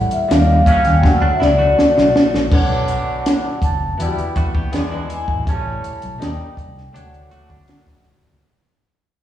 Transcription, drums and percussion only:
0.11 closed hi-hat
0.31 snare, closed hi-hat
0.66 kick, closed hi-hat
0.85 snare, closed hi-hat
1.03 kick, snare
1.42 snare
1.79 snare
1.98 snare
2.16 snare
2.34 snare
2.52 kick, crash
2.88 closed hi-hat
3.26 snare, closed hi-hat
3.62 kick, closed hi-hat
4.00 closed hi-hat
4.18 closed hi-hat
4.36 kick, closed hi-hat
4.55 kick
4.73 snare, closed hi-hat
5.10 closed hi-hat
5.28 kick
5.47 kick, closed hi-hat
5.84 closed hi-hat
6.02 closed hi-hat
6.22 snare, closed hi-hat
6.57 kick, closed hi-hat
6.77 snare
6.96 closed hi-hat
7.14 closed hi-hat
7.31 closed hi-hat
7.50 kick
7.68 snare, closed hi-hat
7.87 kick
8.04 closed hi-hat
8.23 kick

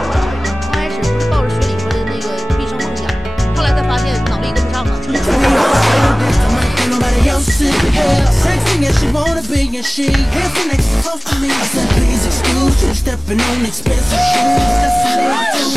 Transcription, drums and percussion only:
0.03 cabasa
0.12 kick, cabasa
0.16 cabasa
0.21 cabasa
0.44 cabasa, claves
0.62 cabasa
0.73 finger snap, kick, cabasa
1.03 cabasa
1.20 cabasa
1.32 kick, cabasa
1.62 cabasa
1.79 cabasa
1.91 finger snap, kick, cabasa
2.07 claves
2.21 cabasa
2.38 cabasa
2.50 kick, cabasa
2.80 cabasa, claves
2.97 cabasa
3.09 finger snap, kick, cabasa
3.39 cabasa
3.56 cabasa
3.68 kick, cabasa
3.98 cabasa
4.15 cabasa
4.26 finger snap, kick, cabasa
4.56 cabasa, claves
4.73 cabasa
4.85 kick, cabasa
5.15 cabasa, claves
5.32 cabasa
5.44 finger snap, kick, cabasa
5.74 cabasa
5.82 cabasa
6.03 kick, cabasa
6.33 cabasa
6.49 cabasa
6.62 finger snap, kick, cabasa
6.78 claves
6.92 cabasa
7.09 cabasa
7.20 kick, cabasa
7.50 cabasa, claves
7.67 cabasa
7.79 finger snap, kick, cabasa
8.09 cabasa
8.26 cabasa
8.38 kick, cabasa
8.68 cabasa
8.85 cabasa
8.97 finger snap, kick, cabasa
9.26 cabasa, claves
9.43 cabasa
9.55 kick, cabasa
9.85 cabasa, claves
10.02 cabasa
10.14 finger snap, kick, cabasa
10.45 cabasa
10.61 cabasa
10.73 kick, cabasa
10.80 cabasa
10.84 cabasa
10.91 cabasa
10.94 cabasa
10.99 cabasa
11.04 cabasa
11.21 cabasa
11.32 finger snap, kick, cabasa
11.49 claves
11.63 cabasa
11.79 cabasa
11.91 kick, clap, floor tom

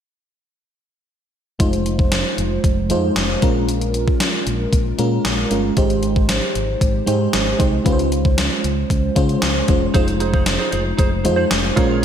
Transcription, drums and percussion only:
1.60 kick, closed hi-hat
1.73 closed hi-hat
1.86 closed hi-hat
1.99 kick
2.12 snare, closed hi-hat
2.38 closed hi-hat
2.64 kick, closed hi-hat
2.90 closed hi-hat
3.16 snare, closed hi-hat
3.42 kick, closed hi-hat
3.69 closed hi-hat
3.81 closed hi-hat
3.94 closed hi-hat
4.08 kick
4.20 snare, closed hi-hat
4.47 closed hi-hat
4.73 kick, closed hi-hat
4.99 closed hi-hat
5.25 snare, closed hi-hat
5.51 closed hi-hat
5.77 kick, closed hi-hat
5.90 closed hi-hat
6.03 closed hi-hat
6.16 kick
6.29 snare, closed hi-hat
6.55 closed hi-hat
6.81 kick, closed hi-hat
7.07 closed hi-hat
7.33 snare, closed hi-hat
7.60 kick, closed hi-hat
7.86 kick, closed hi-hat
7.99 closed hi-hat
8.12 closed hi-hat
8.25 kick
8.38 snare, closed hi-hat
8.64 closed hi-hat
8.90 kick, closed hi-hat
9.16 kick, closed hi-hat
9.29 closed hi-hat
9.42 snare, closed hi-hat
9.68 kick, closed hi-hat
9.95 kick, closed hi-hat
10.08 closed hi-hat
10.20 closed hi-hat
10.34 kick
10.46 snare, closed hi-hat
10.72 closed hi-hat
10.99 kick, closed hi-hat
11.25 closed hi-hat
11.51 snare, closed hi-hat
11.77 kick, closed hi-hat

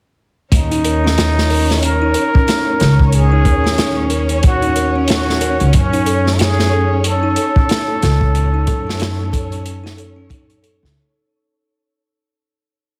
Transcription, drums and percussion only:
0.52 kick, closed hi-hat
0.72 closed hi-hat
0.85 closed hi-hat
1.06 snare
1.18 snare, closed hi-hat
1.38 snare
1.50 open hi-hat
1.71 snare
1.83 closed hi-hat
2.14 closed hi-hat
2.35 kick
2.48 snare, closed hi-hat
2.80 snare, closed hi-hat
2.99 kick
3.12 closed hi-hat
3.45 kick, closed hi-hat
3.66 snare
3.78 snare, closed hi-hat
4.10 closed hi-hat
4.29 closed hi-hat
4.43 kick, closed hi-hat
4.62 closed hi-hat
4.76 closed hi-hat
5.08 snare, closed hi-hat
5.30 snare
5.41 closed hi-hat
5.60 closed hi-hat
5.73 kick, closed hi-hat
5.93 closed hi-hat
6.06 closed hi-hat
6.27 snare
6.39 snare, closed hi-hat
6.59 snare
7.04 closed hi-hat
7.36 closed hi-hat
7.56 kick
7.69 snare, closed hi-hat
8.02 snare, closed hi-hat
8.21 kick
8.35 closed hi-hat
8.67 kick, closed hi-hat
8.89 snare
9.00 snare, closed hi-hat
9.33 kick, closed hi-hat
9.52 closed hi-hat
9.66 closed hi-hat
9.86 snare
9.98 closed hi-hat
10.30 kick, closed hi-hat
10.50 closed hi-hat
10.64 closed hi-hat
10.85 snare

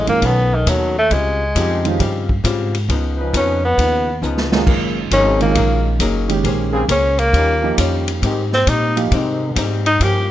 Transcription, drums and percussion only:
0.07 ride
0.22 kick, ride
0.66 kick, hi-hat pedal, ride
1.11 kick, ride
1.55 kick, hi-hat pedal, ride
1.85 ride
2.00 kick, ride
2.29 kick
2.44 kick, hi-hat pedal, ride
2.74 ride
2.89 kick, ride
3.34 kick, hi-hat pedal, ride
3.78 kick, ride
4.23 hi-hat pedal
4.37 snare
4.52 snare
4.67 kick, crash
5.11 kick, hi-hat pedal, ride
5.40 ride
5.55 kick, ride
6.00 kick, hi-hat pedal, ride
6.29 ride
6.44 kick, ride
6.89 kick, hi-hat pedal, ride
7.19 ride
7.34 kick, ride
7.78 kick, hi-hat pedal, ride
8.08 ride
8.23 kick, ride
8.53 snare
8.67 kick, hi-hat pedal, ride
8.97 ride
9.12 kick, ride
9.56 kick, hi-hat pedal, ride
9.86 ride
10.00 kick, ride

